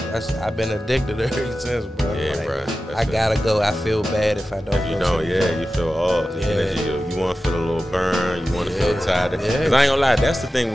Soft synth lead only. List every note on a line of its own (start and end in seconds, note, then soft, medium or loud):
0.00 0.59 C#5 loud
0.62 1.27 C#5 medium
1.31 2.01 B4 medium
2.00 2.68 G#4 medium
4.74 5.42 E5 loud
5.41 6.11 C#5 loud
6.09 6.80 B4 medium
6.78 7.11 A4 medium
7.12 8.44 A4 medium
10.19 10.48 E5 medium